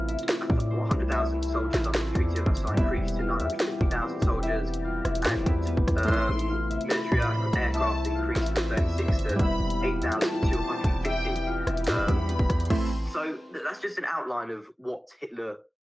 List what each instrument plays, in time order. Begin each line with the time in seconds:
Already playing: 808-style bass A1, analog synth pad C3 E3 A3 E4, synth keys A3 C4 E4, harp B3 D4 F4 B4 D5 F5
0.08 harp E4 E5, closed hi-hat
0.19 closed hi-hat
0.29 snare, closed hi-hat
0.50 808-style bass A2, harp D4 D5, kick
0.60 closed hi-hat
0.70 harp C4 C5
0.91 808-style bass C2, kick, closed hi-hat
1.12 harp E4 E5, closed hi-hat
1.43 closed hi-hat
1.53 harp F4 F5
1.74 808-style bass A1, harp E4 E5, snare, closed hi-hat
1.84 closed hi-hat
1.95 harp C4 C5, snare
2.15 808-style bass E2, harp D4 D5, kick, closed hi-hat
2.36 harp C4 C5, closed hi-hat
2.46 808-style bass G1, kick
2.57 closed hi-hat
2.67 808-style bass A2, closed hi-hat
2.74 808-style bass E1, synth keys G3 B3, analog synth pad G3 B3 G4, harp E5, kick, closed hi-hat
2.78 harp E4, synth keys E4
2.98 808-style bass E1
3.08 closed hi-hat
3.19 harp F4 F5
3.39 808-style bass E2, harp E4 E5, closed hi-hat
3.50 closed hi-hat
3.60 snare, closed hi-hat
3.81 808-style bass E1, harp D4 D5, kick
3.91 closed hi-hat
4.01 harp C4 C5
4.22 808-style bass E1, kick, closed hi-hat
4.43 harp E4 E5, closed hi-hat
4.74 closed hi-hat
4.84 harp F4 F5
5.05 808-style bass E1, harp E4 E5, cross-stick, closed hi-hat
5.15 closed hi-hat
5.22 808-style bass B2, harp C5, snare, closed hi-hat
5.26 harp C4, closed hi-hat
5.36 808-style bass E1
5.45 808-style bass E2, synth keys G3 B3 E4, harp D4 D5, kick, closed hi-hat
5.67 harp B3 B4, closed hi-hat
5.77 808-style bass E1, kick
5.88 808-style bass E2, kick, cross-stick, closed hi-hat
5.98 closed hi-hat
6.03 synth keys A3, closed hi-hat
6.08 808-style bass A1, analog synth pad C3 A3 E4, synth keys C4 E4, harp E4 E5, violin section C6, kick, closed hi-hat
6.14 closed hi-hat
6.29 808-style bass A1
6.39 closed hi-hat
6.50 harp F4 F5
6.70 harp E4 E5, closed hi-hat
6.81 closed hi-hat
6.91 violin section B5, snare, closed hi-hat
7.12 808-style bass A2, harp D4 D5, kick
7.22 closed hi-hat
7.33 harp C4 C5
7.53 808-style bass C2, kick, closed hi-hat
7.74 harp E4 E5, violin section A5, closed hi-hat
8.05 closed hi-hat
8.15 harp F4 F5
8.36 808-style bass A1, harp E4 E5, snare, closed hi-hat
8.46 closed hi-hat
8.57 harp C4 C5, violin section E5, snare
8.77 808-style bass E2, harp D4 D5, kick, closed hi-hat
8.98 harp C4 C5, closed hi-hat
9.08 808-style bass G1, kick
9.19 closed hi-hat
9.29 808-style bass A2, closed hi-hat
9.36 808-style bass E1, analog synth pad E3 G3 B3 G4, synth keys G3 B3, harp E5, violin section B5, kick, closed hi-hat
9.40 harp E4, synth keys E4
9.60 808-style bass E1
9.70 closed hi-hat
9.81 harp F4 F5
10.01 808-style bass E2, harp E4 E5, closed hi-hat
10.12 closed hi-hat
10.22 violin section A5, snare, closed hi-hat
10.43 808-style bass E1, harp D4 D5, kick
10.53 closed hi-hat
10.63 harp C4 C5
10.84 808-style bass E1, kick, closed hi-hat
11.05 harp E4 E5, violin section G5, closed hi-hat
11.36 closed hi-hat
11.47 harp F4 F5
11.67 808-style bass E1, harp E4 E5, cross-stick, closed hi-hat
11.77 closed hi-hat
11.84 808-style bass B2, harp C5, violin section B5, snare, closed hi-hat
11.88 harp C4, closed hi-hat
11.98 808-style bass E1
12.07 808-style bass E2, synth keys G3 B3 E4, harp D4 D5, kick, closed hi-hat
12.29 harp B3 B4, closed hi-hat
12.39 808-style bass E1, kick
12.50 808-style bass E2, kick, cross-stick, closed hi-hat
12.60 closed hi-hat
12.65 closed hi-hat
12.70 808-style bass A1, analog synth pad E3 A3 C4 A4, synth keys A3 C4 E4, harp C4, violin section C6, kick, closed hi-hat, crash
12.75 closed hi-hat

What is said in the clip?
100,000 soldiers under the Treaty of Versailles increased to 950,000 soldiers, and um, military air- aircraft increased from 36 to 8,250. Um, so th- that's just an outline of what Hitler